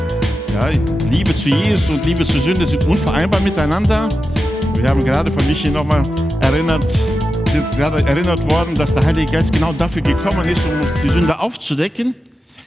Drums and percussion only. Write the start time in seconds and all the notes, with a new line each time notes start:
0.09 closed hi-hat
0.22 kick, snare, closed hi-hat
0.35 closed hi-hat
0.48 snare, closed hi-hat, high conga
0.61 kick, closed hi-hat
0.74 kick, closed hi-hat, high tom
0.87 closed hi-hat, high tom
1.00 closed hi-hat, high tom
1.13 kick, closed hi-hat, mid tom, high conga
1.26 kick, snare, closed hi-hat, mid tom
1.39 closed hi-hat, high conga
1.52 closed hi-hat, mid tom, high conga
1.65 closed hi-hat, mid tom
1.77 kick, closed hi-hat, crash
1.90 closed hi-hat
2.03 closed hi-hat
2.16 closed hi-hat
2.29 kick, snare, closed hi-hat
2.55 closed hi-hat, high conga
2.68 kick, closed hi-hat
2.81 kick, closed hi-hat
2.94 snare, high conga
3.07 closed hi-hat
3.20 closed hi-hat
3.33 kick, snare, closed hi-hat
3.46 closed hi-hat, high conga
3.59 closed hi-hat
3.72 closed hi-hat
3.84 kick, closed hi-hat
3.97 closed hi-hat
4.10 closed hi-hat
4.23 closed hi-hat
4.36 kick, snare, closed hi-hat
4.49 closed hi-hat
4.62 closed hi-hat, high conga
4.75 kick, closed hi-hat
4.88 kick, closed hi-hat
5.01 closed hi-hat
5.14 closed hi-hat
5.27 closed hi-hat, high conga
5.39 kick, snare, closed hi-hat
5.52 closed hi-hat, high conga
5.65 closed hi-hat, high conga
5.78 closed hi-hat
5.91 kick, closed hi-hat
6.04 closed hi-hat
6.17 closed hi-hat
6.30 closed hi-hat
6.43 kick, snare, closed hi-hat
6.69 closed hi-hat, high conga
6.82 kick, closed hi-hat
6.95 kick, closed hi-hat
7.08 snare, high conga
7.21 closed hi-hat
7.33 closed hi-hat
7.46 kick, snare, closed hi-hat
7.59 closed hi-hat, high conga
7.72 closed hi-hat
7.85 closed hi-hat
7.98 kick, closed hi-hat
8.11 closed hi-hat
8.24 closed hi-hat
8.37 closed hi-hat
8.50 kick, snare, closed hi-hat
8.63 closed hi-hat
8.76 closed hi-hat, high conga
8.89 kick, closed hi-hat
9.02 kick, closed hi-hat
9.15 closed hi-hat
9.27 closed hi-hat
9.40 kick, closed hi-hat, high conga
9.53 kick, snare, closed hi-hat
9.66 closed hi-hat, high conga
9.79 closed hi-hat, high conga
9.92 closed hi-hat
10.05 kick, closed hi-hat
10.18 closed hi-hat
10.31 closed hi-hat
10.44 closed hi-hat
10.57 kick, snare, closed hi-hat
10.83 closed hi-hat, high conga
10.96 kick, closed hi-hat
11.08 kick, closed hi-hat
11.22 snare, high conga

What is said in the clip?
Ja, Liebe zu Jesus und Liebe zur Sünde sind unvereinbar miteinander. wir haben gerade von Michi nochmal erinnert, sind gerade erinnert worden, dass der Heilige Geist genau dafür gekommen ist, um uns die Sünde aufzudecken.